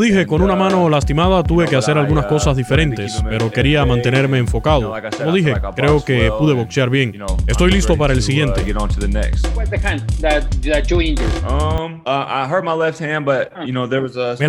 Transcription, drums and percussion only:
0.38 kick
0.70 snare
1.02 kick
1.24 kick
1.45 kick
1.67 snare
2.10 kick
2.43 kick
2.75 kick
3.18 kick
3.40 snare
3.61 kick
3.83 kick
4.15 snare
4.48 kick
4.69 kick
5.12 snare
5.56 kick
5.88 kick, snare
6.20 kick
7.28 closed hi-hat
7.39 kick, closed hi-hat
7.50 closed hi-hat
7.61 closed hi-hat
7.71 kick, snare, closed hi-hat
7.82 closed hi-hat
7.93 closed hi-hat
8.04 closed hi-hat
8.15 kick, closed hi-hat
8.26 closed hi-hat
8.31 closed hi-hat
8.47 closed hi-hat
8.58 kick, snare, closed hi-hat
8.69 closed hi-hat
8.79 closed hi-hat
8.90 kick, closed hi-hat
9.01 closed hi-hat
9.12 closed hi-hat
9.23 closed hi-hat
9.33 kick, closed hi-hat
9.44 snare, closed hi-hat
9.55 closed hi-hat
9.66 closed hi-hat
9.76 kick, closed hi-hat
9.79 closed hi-hat
9.82 closed hi-hat
9.85 closed hi-hat
9.87 closed hi-hat
9.98 closed hi-hat
10.09 kick, closed hi-hat
10.12 closed hi-hat
10.14 closed hi-hat
10.17 closed hi-hat
10.20 closed hi-hat
10.31 snare, closed hi-hat
10.41 closed hi-hat
10.52 kick, closed hi-hat
10.63 closed hi-hat
10.74 closed hi-hat
10.84 closed hi-hat
10.95 kick
11.06 closed hi-hat
11.17 snare, closed hi-hat
11.20 snare
11.22 snare
11.25 kick, snare
11.28 snare, closed hi-hat
11.30 snare
11.33 snare
11.36 snare, closed hi-hat
11.49 closed hi-hat
11.60 closed hi-hat
11.71 kick, closed hi-hat

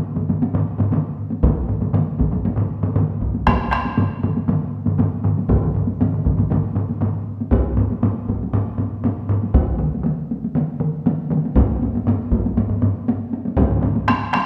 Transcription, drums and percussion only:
0.16 taiko low-mid, taiko mid, taiko high
0.29 taiko low-mid, taiko mid, taiko high
0.42 taiko high
0.54 taiko low-mid, taiko mid
0.79 taiko low-mid, taiko mid, taiko high
0.91 taiko low-mid, taiko mid, taiko high
1.30 taiko high
1.43 taiko, taiko low-mid, taiko mid, taiko high
1.68 taiko low-mid, taiko mid
1.81 taiko low-mid, taiko mid, taiko high
1.93 taiko low-mid, taiko mid, taiko high
2.19 taiko, taiko low-mid, taiko mid, taiko high
2.31 taiko low-mid, taiko mid, taiko high
2.46 taiko high
2.56 taiko low-mid, taiko mid
2.83 taiko low-mid, taiko mid, taiko high
2.96 taiko low-mid, taiko mid, taiko high
3.21 taiko
3.34 taiko high
3.47 taiko rim, taiko, taiko high
3.71 taiko rim
3.85 taiko high
3.97 taiko low-mid, taiko mid, taiko high
4.23 taiko low-mid, taiko mid, taiko high
4.37 taiko high
4.48 taiko low-mid, taiko mid, taiko high
4.86 taiko low-mid, taiko mid, taiko high
4.99 taiko low-mid, taiko mid, taiko high
5.24 taiko low-mid, taiko mid
5.38 taiko high
5.49 taiko, taiko low-mid, taiko mid, taiko high
5.62 taiko low-mid, taiko mid
5.75 taiko low-mid, taiko mid
5.87 taiko high
6.00 taiko low-mid, taiko mid, taiko high
6.12 taiko low-mid, taiko mid
6.25 taiko, taiko low-mid, taiko mid, taiko high
6.38 taiko low-mid, taiko mid, taiko high
6.50 taiko low-mid, taiko mid, taiko high
6.75 taiko low-mid, taiko mid
6.89 taiko high
7.01 taiko low-mid, taiko mid, taiko high
7.41 taiko high
7.51 taiko, taiko high
7.77 taiko low-mid, taiko high
7.90 taiko high
8.03 taiko low-mid, taiko high
8.28 taiko, taiko high
8.43 taiko high
8.53 taiko low-mid, taiko high
8.78 taiko low-mid, taiko high
9.04 taiko low-mid, taiko high
9.29 taiko low-mid, taiko high
9.43 taiko high
9.54 taiko, taiko high
9.79 taiko mid, taiko high
9.95 taiko high
10.03 taiko mid, taiko high
10.31 taiko high
10.44 taiko high
10.55 taiko mid, taiko high
10.80 taiko mid
11.06 taiko mid, taiko high
11.30 taiko mid, taiko high
11.45 taiko high
11.56 taiko, taiko low-mid, taiko high
11.83 taiko high
11.95 taiko high
12.07 taiko low-mid, taiko high
12.31 taiko, taiko high
12.46 taiko high
12.57 taiko low-mid, taiko high
12.70 taiko low-mid
12.82 taiko low-mid, taiko high
13.08 taiko high
13.33 taiko high
13.45 taiko high
13.57 taiko, taiko low-mid, taiko mid, taiko high
13.69 taiko low-mid, taiko mid
13.81 taiko low-mid, taiko mid, taiko high
13.96 taiko high
14.08 taiko rim, taiko high
14.33 taiko rim, taiko high

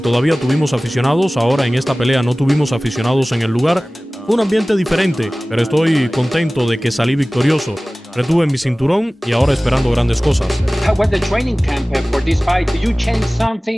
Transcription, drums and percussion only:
0.05 snare
0.13 snare, closed hi-hat
0.31 snare, closed hi-hat
0.41 snare
0.49 snare, closed hi-hat
0.68 closed hi-hat
0.78 snare
0.86 closed hi-hat
1.04 closed hi-hat
1.22 closed hi-hat
1.40 closed hi-hat
1.50 snare
1.59 snare, closed hi-hat
1.77 closed hi-hat
1.87 snare, closed hi-hat
2.05 closed hi-hat
2.13 closed hi-hat
2.23 closed hi-hat
2.31 closed hi-hat
2.50 snare, closed hi-hat
2.68 closed hi-hat
2.86 closed hi-hat
2.96 snare
3.04 snare, closed hi-hat
3.22 closed hi-hat
3.32 snare
3.41 closed hi-hat
3.59 closed hi-hat
3.68 snare
3.77 closed hi-hat
3.95 closed hi-hat
4.13 closed hi-hat
4.31 closed hi-hat
4.41 snare
4.50 closed hi-hat
4.59 snare
4.68 closed hi-hat
4.86 snare, closed hi-hat
4.91 snare, closed hi-hat
4.96 snare, closed hi-hat
5.00 snare, closed hi-hat
5.04 closed hi-hat
5.14 closed hi-hat
5.23 closed hi-hat
5.32 snare
5.41 closed hi-hat
5.59 closed hi-hat
5.77 closed hi-hat
5.87 snare
5.95 snare, closed hi-hat
6.13 snare, closed hi-hat
6.23 snare
6.32 snare, closed hi-hat
6.50 closed hi-hat
6.59 snare
6.68 closed hi-hat
6.86 closed hi-hat
7.04 closed hi-hat
7.22 closed hi-hat
7.32 snare
7.41 snare, closed hi-hat
7.50 snare, closed hi-hat
7.59 snare, closed hi-hat
7.77 snare, closed hi-hat
7.86 snare
7.95 closed hi-hat
8.05 closed hi-hat
8.13 closed hi-hat
8.23 snare
8.31 closed hi-hat
8.49 closed hi-hat
9.22 snare
9.32 snare
9.41 kick, closed hi-hat, crash
9.50 snare
9.59 closed hi-hat
9.77 snare, closed hi-hat
9.95 closed hi-hat
10.13 closed hi-hat
10.23 snare
10.31 kick, closed hi-hat
10.41 snare
10.50 snare, closed hi-hat
10.59 kick
10.68 snare, closed hi-hat
10.72 snare, closed hi-hat
10.77 snare, closed hi-hat
10.82 snare, closed hi-hat
10.86 kick, closed hi-hat
10.96 closed hi-hat
11.04 kick, closed hi-hat
11.14 snare
11.22 snare, closed hi-hat
11.40 closed hi-hat
11.59 kick, closed hi-hat
11.68 snare
11.77 snare, closed hi-hat
11.95 snare, closed hi-hat
12.05 snare
12.13 snare, closed hi-hat
12.31 kick, closed hi-hat
12.41 snare
12.49 closed hi-hat
12.68 snare, closed hi-hat
12.86 closed hi-hat
13.04 closed hi-hat
13.14 snare
13.22 snare, closed hi-hat
13.40 closed hi-hat

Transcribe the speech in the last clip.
todavía tuvimos aficionados, ahora en esta pelea no tuvimos aficionados en el lugar. Fue un ambiente diferente, pero estoy contento de que salí victorioso. Retuve mi cinturón y ahora esperando grandes cosas.